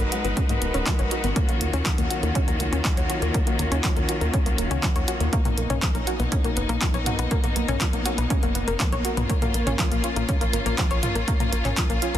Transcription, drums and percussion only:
0.12 closed hi-hat loud
0.25 closed hi-hat soft
0.37 kick loud
0.37 closed hi-hat medium
0.49 closed hi-hat soft
0.62 closed hi-hat loud
0.74 closed hi-hat soft
0.86 kick loud
0.86 clap loud
0.86 closed hi-hat medium
0.99 closed hi-hat soft
1.11 closed hi-hat loud
1.24 closed hi-hat soft
1.36 kick loud
1.36 closed hi-hat medium
1.49 closed hi-hat soft
1.61 closed hi-hat loud
1.73 closed hi-hat soft
1.86 kick loud
1.86 clap loud
1.86 closed hi-hat medium
1.98 closed hi-hat soft
2.11 closed hi-hat loud
2.23 closed hi-hat soft
2.35 kick loud
2.35 closed hi-hat medium
2.48 closed hi-hat soft
2.60 closed hi-hat loud
2.73 closed hi-hat soft
2.85 kick loud
2.85 clap loud
2.85 closed hi-hat medium
2.97 closed hi-hat soft
3.10 closed hi-hat loud
3.22 closed hi-hat soft
3.34 kick loud
3.34 closed hi-hat medium
3.47 closed hi-hat medium
3.59 closed hi-hat loud
3.72 closed hi-hat soft
3.84 kick loud
3.84 clap loud
3.84 closed hi-hat medium
3.97 closed hi-hat soft
4.09 closed hi-hat loud
4.21 closed hi-hat soft
4.34 kick loud
4.34 closed hi-hat medium
4.46 closed hi-hat soft
4.58 closed hi-hat loud
4.71 closed hi-hat soft
4.83 kick loud
4.83 clap loud
4.83 closed hi-hat medium
4.96 closed hi-hat soft
5.08 closed hi-hat loud
5.20 closed hi-hat soft
5.33 kick loud
5.33 closed hi-hat medium
5.45 closed hi-hat soft
5.45 mid tom medium
5.58 closed hi-hat loud
5.70 closed hi-hat soft
5.70 mid tom medium
5.82 kick loud
5.82 clap loud
5.82 closed hi-hat medium
5.95 closed hi-hat soft
6.07 closed hi-hat loud
6.20 closed hi-hat soft
6.32 kick loud
6.32 closed hi-hat medium
6.44 closed hi-hat soft
6.57 closed hi-hat loud
6.69 closed hi-hat soft
6.81 kick loud
6.81 clap loud
6.81 closed hi-hat medium
6.94 closed hi-hat soft
7.06 closed hi-hat loud
7.06 mid tom medium
7.19 closed hi-hat soft
7.31 kick loud
7.31 closed hi-hat medium
7.44 closed hi-hat soft
7.44 mid tom medium
7.56 closed hi-hat loud
7.68 closed hi-hat soft
7.68 mid tom medium
7.81 kick loud
7.81 clap loud
7.81 closed hi-hat medium
7.93 closed hi-hat soft
8.06 closed hi-hat loud
8.18 closed hi-hat soft
8.30 kick loud
8.30 closed hi-hat medium
8.43 closed hi-hat soft
8.55 closed hi-hat loud
8.68 closed hi-hat soft
8.80 kick loud
8.80 clap loud
8.80 closed hi-hat medium
8.92 closed hi-hat soft
9.05 closed hi-hat loud
9.17 closed hi-hat soft
9.17 mid tom loud
9.29 kick loud
9.29 closed hi-hat medium
9.42 closed hi-hat soft
9.42 mid tom medium
9.54 closed hi-hat loud
9.67 closed hi-hat soft
9.67 mid tom medium
9.79 kick loud
9.79 clap loud
9.79 closed hi-hat medium
9.92 closed hi-hat soft
10.04 closed hi-hat loud
10.16 closed hi-hat soft
10.29 kick loud
10.29 closed hi-hat medium
10.41 closed hi-hat soft
10.53 closed hi-hat loud
10.66 closed hi-hat soft
10.78 kick loud
10.78 clap loud
10.78 closed hi-hat medium
10.91 closed hi-hat soft
11.03 closed hi-hat loud
11.03 mid tom medium
11.15 closed hi-hat soft
11.28 kick loud
11.28 closed hi-hat medium
11.40 closed hi-hat soft
11.40 mid tom medium
11.53 closed hi-hat loud
11.65 clap soft
11.65 closed hi-hat soft
11.65 mid tom medium
11.77 kick loud
11.77 clap loud
11.77 closed hi-hat medium
11.90 closed hi-hat soft
12.02 closed hi-hat loud

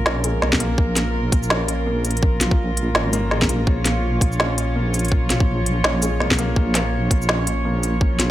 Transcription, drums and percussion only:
0.06 snare loud
0.24 closed hi-hat medium
0.42 snare medium
0.53 kick medium
0.53 snare medium
0.60 closed hi-hat medium
0.78 kick loud
0.96 snare medium
0.96 closed hi-hat medium
1.32 kick loud
1.32 closed hi-hat medium
1.43 shaker soft
1.50 snare loud
1.68 closed hi-hat medium
2.05 closed hi-hat medium
2.05 shaker soft
2.11 closed hi-hat medium
2.17 closed hi-hat soft
2.23 kick loud
2.41 snare medium
2.41 closed hi-hat medium
2.51 kick loud
2.77 closed hi-hat medium
2.95 snare loud
3.13 closed hi-hat medium
3.13 shaker medium
3.31 snare medium
3.42 kick medium
3.42 snare medium
3.49 closed hi-hat medium
3.67 kick loud
3.85 snare medium
3.85 closed hi-hat medium
4.21 kick loud
4.21 closed hi-hat medium
4.32 shaker soft
4.40 snare loud
4.58 closed hi-hat medium
4.94 closed hi-hat medium
4.94 shaker soft
4.99 closed hi-hat soft
5.05 closed hi-hat soft
5.08 kick loud
5.08 closed hi-hat soft
5.30 snare medium
5.30 closed hi-hat medium
5.40 kick loud
5.66 closed hi-hat medium
5.84 snare loud
6.02 closed hi-hat medium
6.02 shaker medium
6.20 snare medium
6.31 kick medium
6.31 snare medium
6.39 closed hi-hat medium
6.56 kick loud
6.75 snare medium
6.75 closed hi-hat medium
7.11 kick loud
7.11 closed hi-hat medium
7.22 shaker soft
7.29 snare loud
7.47 closed hi-hat medium
7.83 closed hi-hat medium
7.83 shaker soft
8.01 kick loud
8.20 snare medium
8.20 closed hi-hat medium

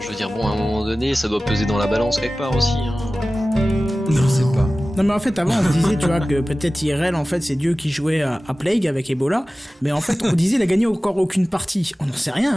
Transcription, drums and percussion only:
0.08 darbuka tek medium
0.41 darbuka dum medium
0.77 darbuka ka soft
1.11 darbuka tek medium
1.46 darbuka dum medium
1.82 darbuka ka soft
2.16 darbuka tek medium
2.50 darbuka dum medium
2.85 darbuka ka soft
3.20 darbuka tek medium
3.55 darbuka dum medium
4.25 darbuka tek medium
4.58 darbuka dum medium
4.93 darbuka ka soft
5.28 darbuka tek medium
5.63 darbuka dum medium

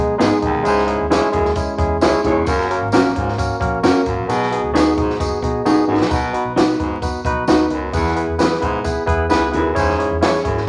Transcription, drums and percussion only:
0.20 snare loud
0.20 closed hi-hat medium
0.20 tambourine medium
0.42 kick medium
0.42 closed hi-hat medium
0.65 closed hi-hat medium
0.65 tambourine medium
0.78 snare soft
0.88 closed hi-hat medium
1.11 snare loud
1.11 closed hi-hat loud
1.11 tambourine medium
1.33 kick medium
1.33 closed hi-hat medium
1.45 snare soft
1.55 kick medium
1.55 closed hi-hat medium
1.55 tambourine medium
1.79 kick loud
1.79 closed hi-hat medium
2.01 snare loud
2.01 closed hi-hat medium
2.01 tambourine loud
2.24 kick medium
2.24 closed hi-hat medium
2.46 kick loud
2.46 closed hi-hat medium
2.46 tambourine medium
2.60 snare soft
2.71 closed hi-hat medium
2.92 snare loud
2.92 closed hi-hat loud
2.92 tambourine medium
3.06 snare soft
3.16 kick medium
3.16 closed hi-hat medium
3.28 snare soft
3.38 kick medium
3.38 closed hi-hat medium
3.38 tambourine medium
3.61 kick medium
3.61 closed hi-hat medium
3.84 snare loud
3.84 closed hi-hat medium
3.84 tambourine loud
4.06 kick medium
4.06 closed hi-hat medium
4.29 closed hi-hat medium
4.29 tambourine medium
4.43 snare soft
4.52 closed hi-hat medium
4.75 snare loud
4.75 closed hi-hat loud
4.75 tambourine medium
4.97 kick loud
4.97 closed hi-hat medium
5.10 snare soft
5.20 kick medium
5.20 closed hi-hat medium
5.20 tambourine medium
5.43 kick medium
5.43 closed hi-hat medium
5.66 tambourine medium
6.01 snare loud
6.11 kick loud
6.11 closed hi-hat medium
6.11 tambourine medium
6.34 closed hi-hat medium
6.57 snare loud
6.57 closed hi-hat loud
6.57 tambourine medium
6.70 snare soft
6.80 kick medium
6.80 closed hi-hat medium
7.02 kick medium
7.02 closed hi-hat medium
7.02 tambourine medium
7.25 kick medium
7.25 closed hi-hat medium
7.48 snare loud
7.48 closed hi-hat medium
7.48 tambourine loud
7.70 closed hi-hat medium
7.93 kick loud
7.93 closed hi-hat medium
7.93 tambourine medium
8.06 snare soft
8.16 closed hi-hat medium
8.39 snare loud
8.39 closed hi-hat loud
8.39 tambourine medium
8.52 snare soft
8.62 kick medium
8.62 closed hi-hat medium
8.84 kick medium
8.84 closed hi-hat medium
8.84 tambourine medium
9.07 kick medium
9.07 closed hi-hat medium
9.30 snare loud
9.30 closed hi-hat medium
9.30 tambourine medium
9.53 closed hi-hat medium
9.76 kick loud
9.76 closed hi-hat medium
9.76 tambourine medium
9.89 snare soft
10.00 closed hi-hat medium
10.22 snare loud
10.22 closed hi-hat loud
10.22 tambourine medium
10.35 snare soft
10.45 kick medium
10.45 closed hi-hat medium
10.57 snare soft

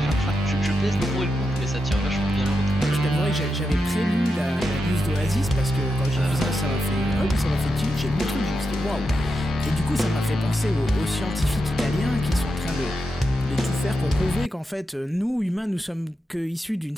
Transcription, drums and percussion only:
0.11 kick loud
0.11 ride medium
0.65 ride medium
1.01 snare loud
1.01 ride loud
1.56 ride medium
1.92 kick loud
1.92 ride loud
2.46 ride medium
2.81 snare loud
2.81 ride loud
3.36 ride medium
3.71 kick loud
3.71 ride medium
4.26 ride medium
4.61 snare loud
4.61 ride loud
5.15 ride medium
5.51 kick loud
5.51 ride loud
6.05 ride medium
6.41 snare loud
6.41 ride loud
6.94 high tom medium
7.12 floor tom medium
7.30 kick loud
7.30 ride loud
7.84 ride medium
8.20 snare loud
8.20 ride loud
8.73 ride medium
9.09 kick loud
9.09 ride loud
9.63 ride medium
9.99 snare loud
9.99 ride loud
10.53 ride medium
10.89 kick loud
10.89 ride loud
11.42 kick loud
11.42 ride medium
11.78 snare loud
11.78 ride loud
12.32 kick loud
12.32 ride medium
12.68 ride loud
13.22 kick loud
13.22 ride loud
13.57 snare loud
13.57 ride loud
14.11 kick loud
14.11 ride medium

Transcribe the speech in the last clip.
je, je- je pèse le pour et le contre mais ça tient vachement bien la route comme je t'avouerais que j'avais prélu la, la news d'Oasis parce que quand j'ai vu Ah. ça ça m'a fait oh mais ça m'a fait tilt j'ai lu le truc je me suis dit waouh et du coup ça m'a fait penser aux, aux scientifiques italiens qui sont en train de de tout faire pour prouver qu'en fait euh, nous humains nous sommes que issus d'une